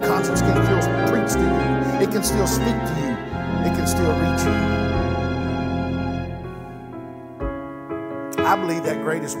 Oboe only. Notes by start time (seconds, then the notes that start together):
0.01 F5
0.32 F5
0.63 F5
0.97 F5
1.30 F5
2.28 G5
2.61 G5
2.96 G5
3.31 F5